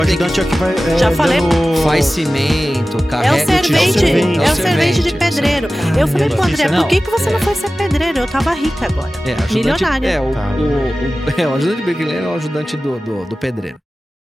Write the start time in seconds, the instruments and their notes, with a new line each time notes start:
Already playing: tine electric piano C#4 D#4 F#4 A#4, string machine F#4 A#5 C#6
0.04 analog synth bass D#2, string machine D#5, kick, closed hi-hat, tambourine
0.16 closed hi-hat
0.28 analog synth bass D#1, tine electric piano C#4 D#4 F#4 A#4, open hi-hat, tambourine
0.41 analog synth bass D#1, closed hi-hat, tambourine
0.53 analog synth bass D#2, kick, snare, clap, closed hi-hat, tambourine
0.65 closed hi-hat
0.78 analog synth bass D#1, tine electric piano C#4 D#4 F#4 A#4, snare, clap, open hi-hat, tambourine
0.90 analog synth bass D#1, closed hi-hat, tambourine
1.02 analog synth bass D#2, kick, closed hi-hat, tambourine
1.15 closed hi-hat
1.27 analog synth bass D#1, tine electric piano C#4 D#4 F#4 A#4, open hi-hat, tambourine
1.39 analog synth bass D#1, closed hi-hat, tambourine
1.52 analog synth bass D#2, kick, snare, clap, closed hi-hat, tambourine
1.64 closed hi-hat
1.76 analog synth bass D#1, tine electric piano B3 D#4 G#4 A#4, open hi-hat, tambourine
1.88 analog synth bass D#1, closed hi-hat, tambourine
2.01 analog synth bass G#1, string machine G#4 D#5 A#5, kick, closed hi-hat, crash
2.13 closed hi-hat
2.25 analog synth bass G#2, tine electric piano B3 D#4 G#4 A#4, closed hi-hat
2.38 analog synth bass G#2, closed hi-hat
2.50 analog synth bass G#1, kick, snare, closed hi-hat
2.62 closed hi-hat
2.75 analog synth bass G#2, tine electric piano B3 D#4 G#4 A#4, closed hi-hat
2.87 analog synth bass G#2, closed hi-hat
2.99 analog synth bass G#1, kick, closed hi-hat
3.11 closed hi-hat
3.24 analog synth bass G#2, tine electric piano B3 D#4 G#4 A#4, closed hi-hat
3.36 analog synth bass G#2, closed hi-hat
3.48 analog synth bass G#1, kick, snare, closed hi-hat
3.61 closed hi-hat
3.73 analog synth bass G#2, tine electric piano B3 D#4 G#4 A#4, closed hi-hat
3.85 analog synth bass G#2, closed hi-hat
3.97 analog synth bass G#1, string machine G#5, kick, closed hi-hat
4.10 closed hi-hat
4.22 analog synth bass G#2, tine electric piano B3 D#4 G#4 A#4, closed hi-hat
4.34 analog synth bass G#2, closed hi-hat
4.47 analog synth bass G#1, kick, snare, closed hi-hat
4.59 closed hi-hat
4.71 analog synth bass G#2, tine electric piano B3 D#4 G#4 A#4, snare, closed hi-hat
4.84 analog synth bass G#2, closed hi-hat
4.96 analog synth bass G#1, kick, closed hi-hat
5.08 closed hi-hat
5.20 analog synth bass G#2, tine electric piano B3 D#4 G#4 A#4, closed hi-hat
5.33 analog synth bass G#2, closed hi-hat
5.45 analog synth bass G#1, kick, snare, closed hi-hat
5.57 closed hi-hat
5.70 analog synth bass G#2, tine electric piano A#3 C#4 F#4 A#4, closed hi-hat
5.82 analog synth bass G#2, closed hi-hat
5.94 analog synth bass F#1, string machine F#4 C#5 A#5 C#6, kick, closed hi-hat
6.07 closed hi-hat
6.19 analog synth bass F#2, closed hi-hat
6.31 analog synth bass F#2, closed hi-hat
6.43 analog synth bass F#1, kick, snare, closed hi-hat
6.56 closed hi-hat
6.68 analog synth bass F#2, closed hi-hat
6.80 analog synth bass F#2, closed hi-hat
6.93 analog synth bass F#1, kick, closed hi-hat
7.05 closed hi-hat
7.17 analog synth bass F#2, closed hi-hat
7.29 analog synth bass F#2, closed hi-hat
7.42 analog synth bass F#1, kick, snare, closed hi-hat
7.54 closed hi-hat
7.66 analog synth bass F#2, closed hi-hat
7.79 analog synth bass F#2, closed hi-hat
7.91 analog synth bass D#2, string machine D#5 A#5, kick, closed hi-hat
8.03 closed hi-hat
8.16 analog synth bass D#1, closed hi-hat
8.28 analog synth bass D#1, closed hi-hat
8.40 analog synth bass D#2, kick, snare, closed hi-hat
8.52 closed hi-hat
8.65 analog synth bass D#1, snare, closed hi-hat
8.77 analog synth bass D#1, closed hi-hat
8.89 analog synth bass D#2, kick, closed hi-hat
9.02 closed hi-hat
9.14 analog synth bass D#1, closed hi-hat
9.26 analog synth bass D#1, closed hi-hat
9.38 analog synth bass D#2, kick, snare, closed hi-hat
9.51 closed hi-hat
9.63 analog synth bass D#1, closed hi-hat
9.75 analog synth bass D#1, closed hi-hat
9.88 analog synth bass G#1, string machine B3 G#4 A#4 D#5 A#5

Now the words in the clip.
tem ajudante é o que vai é, Já falei- dando... que faz cimento, É o carrega o servente, tijolo. é o servente, servente, de é o pedreiro. Caramba. Eu falei pro André, é? por que, que você É. não foi ser pedreiro? Eu tava rica agora. É, ajudante, Milionária. É, o, Tá, o, o- é, o ajudante de briquileiro é o ajudante do, do, do pedreiro.